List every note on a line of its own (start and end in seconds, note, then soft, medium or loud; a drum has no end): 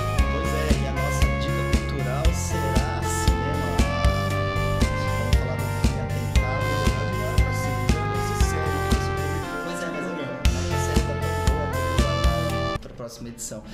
0.00 0.14 G#1 loud
0.00 0.19 G#2 medium
0.00 0.24 C4 medium
0.00 0.24 F#4 medium
0.00 0.19 G#4 medium
0.00 0.19 D#5 loud
0.00 0.19 D#7 medium
0.17 0.40 C#2 medium
0.17 2.25 C#3 medium
0.17 0.69 G#4 medium
0.17 0.70 C#5 loud
0.17 0.71 C#7 medium
0.17 kick loud
0.17 hi-hat pedal medium
0.17 ride medium
0.44 0.66 C#2 loud
0.44 0.96 F4 medium
0.44 open hi-hat medium
0.70 0.91 C#2 medium
0.70 1.72 G#4 medium
0.70 kick medium
0.70 snare loud
0.70 clap loud
0.70 ride medium
0.96 1.18 C#2 loud
0.96 1.48 F4 medium
0.96 1.22 C5 medium
0.96 1.21 C7 medium
0.96 open hi-hat medium
1.21 1.43 C#2 loud
1.21 2.30 C#4 medium
1.21 1.99 C#5 medium
1.21 2.00 C#7 loud
1.21 kick loud
1.21 hi-hat pedal medium
1.21 ride medium
1.48 1.69 C#2 medium
1.48 1.99 F4 medium
1.48 open hi-hat medium
1.73 1.95 C#2 loud
1.73 2.25 G#4 medium
1.73 kick medium
1.73 snare loud
1.73 clap medium
1.73 hi-hat pedal medium
1.73 ride medium
1.99 2.20 C#2 medium
1.99 2.50 F4 medium
1.99 open hi-hat medium
2.25 2.46 F1 loud
2.25 4.33 F3 medium
2.25 2.75 A4 medium
2.25 kick loud
2.25 hi-hat pedal medium
2.25 ride medium
2.50 2.72 F1 loud
2.50 3.01 E4 medium
2.50 2.99 A4 medium
2.50 3.00 A6 medium
2.50 open hi-hat medium
2.76 2.97 F1 loud
2.76 3.78 A4 medium
2.76 kick medium
2.76 snare loud
2.76 clap loud
2.76 hi-hat pedal medium
2.76 ride medium
3.02 3.23 F1 loud
3.02 3.53 E4 medium
3.02 3.76 A4 loud
3.02 3.75 A6 medium
3.02 open hi-hat medium
3.27 3.49 F1 loud
3.27 4.10 C4 medium
3.27 kick loud
3.27 hi-hat pedal medium
3.27 ride medium
3.52 3.74 F1 loud
3.52 3.66 D4 medium
3.52 open hi-hat medium
3.66 4.10 E4 medium
3.79 4.00 F1 loud
3.79 4.10 A4 medium
3.79 4.27 D5 loud
3.79 4.27 D7 medium
3.79 kick loud
3.79 snare loud
3.79 clap medium
3.79 hi-hat pedal medium
3.79 ride medium
4.04 4.47 G1 medium
4.04 4.29 G2 medium
4.04 kick loud
4.04 open hi-hat medium
4.30 6.35 G2 medium
4.30 4.81 G4 medium
4.30 4.84 D5 loud
4.30 4.79 D7 medium
4.30 hi-hat pedal medium
4.30 ride medium
4.56 4.77 G1 loud
4.56 5.06 D4 medium
4.56 open hi-hat medium
4.81 5.03 G1 medium
4.81 5.83 G4 medium
4.81 5.33 C5 loud
4.81 5.33 C7 medium
4.81 kick loud
4.81 snare loud
4.81 clap loud
4.81 hi-hat pedal medium
4.81 ride medium
5.07 5.28 G1 loud
5.07 5.57 D4 medium
5.07 open hi-hat medium
5.33 5.54 G1 loud
5.33 6.41 A#3 medium
5.33 6.06 A#4 medium
5.33 6.07 A#6 medium
5.33 kick loud
5.33 hi-hat pedal medium
5.33 ride medium
5.58 5.80 G1 medium
5.58 6.09 D4 medium
5.58 open hi-hat medium
5.84 6.05 G1 loud
5.84 6.35 G4 medium
5.84 kick medium
5.84 snare loud
5.84 clap medium
5.84 hi-hat pedal medium
5.84 ride medium
6.09 6.30 G1 medium
6.09 6.41 D4 medium
6.09 open hi-hat medium
6.35 6.56 G#1 loud
6.35 8.41 G#2 medium
6.35 6.85 G#4 medium
6.35 7.35 C5 loud
6.35 7.35 C7 loud
6.35 kick loud
6.35 hi-hat pedal medium
6.35 ride medium
6.61 6.82 G#1 loud
6.61 7.11 F#4 medium
6.61 open hi-hat medium
6.86 7.08 G#1 medium
6.86 7.88 G#4 medium
6.86 kick medium
6.86 snare loud
6.86 clap loud
6.86 hi-hat pedal medium
6.86 ride medium
7.12 7.33 G#1 loud
7.12 7.63 F#4 medium
7.12 open hi-hat medium
7.38 7.59 G#1 loud
7.38 8.70 C4 medium
7.38 7.86 C5 medium
7.38 7.87 C7 loud
7.38 kick loud
7.38 hi-hat pedal medium
7.38 ride medium
7.64 7.85 G#1 loud
7.64 8.14 F#4 medium
7.64 open hi-hat medium
7.89 8.10 G#1 loud
7.89 8.40 G#4 medium
7.89 8.43 G#4 loud
7.89 8.38 G#6 medium
7.89 kick loud
7.89 snare loud
7.89 clap medium
7.89 hi-hat pedal medium
7.89 ride medium
8.14 8.36 G#1 loud
8.14 8.46 F#4 medium
8.14 open hi-hat medium
8.40 8.61 F1 loud
8.40 10.44 F3 medium
8.40 9.45 G4 loud
8.40 8.91 A4 medium
8.40 9.44 G6 medium
8.40 kick loud
8.40 hi-hat pedal medium
8.40 ride medium
8.66 8.87 F1 loud
8.66 9.16 D4 medium
8.66 open hi-hat medium
8.91 9.13 F1 loud
8.91 9.94 A4 medium
8.91 kick loud
8.91 snare loud
8.91 clap loud
8.91 hi-hat pedal medium
8.91 ride medium
9.17 9.38 F1 loud
9.17 9.67 D4 medium
9.17 open hi-hat medium
9.43 10.50 C4 medium
9.43 10.20 F4 medium
9.43 10.21 F6 medium
9.69 10.18 D4 medium
9.94 10.44 A4 medium
10.20 10.50 D4 medium
10.45 10.66 F1 loud
10.45 12.29 F3 medium
10.45 10.95 A4 medium
10.45 kick loud
10.45 crash loud
10.71 10.92 F1 loud
10.71 11.21 E4 medium
10.71 11.19 A4 medium
10.71 open hi-hat medium
10.96 11.17 F1 medium
10.96 11.96 A4 medium
10.96 kick loud
10.96 snare loud
10.96 clap loud
10.96 hi-hat pedal medium
10.96 ride medium
11.21 11.43 F1 loud
11.21 11.72 E4 medium
11.21 11.74 A4 loud
11.21 open hi-hat medium
11.47 11.68 F1 loud
11.47 12.29 C4 medium
11.47 kick loud
11.47 hi-hat pedal medium
11.47 ride medium
11.73 11.94 F1 loud
11.73 12.74 E4 medium
11.73 11.98 C5 loud
11.73 open hi-hat medium
11.98 12.20 F1 loud
11.98 12.29 A4 medium
11.98 12.46 D5 loud
11.98 kick loud
11.98 snare loud
11.98 clap medium
11.98 hi-hat pedal medium
11.98 ride medium
12.24 12.66 E1 medium
12.24 12.48 E3 medium
12.24 kick loud
12.24 open hi-hat medium
12.49 12.77 E3 medium
12.49 12.77 G4 medium
12.49 12.77 D5 loud
12.49 hi-hat pedal medium
12.49 ride medium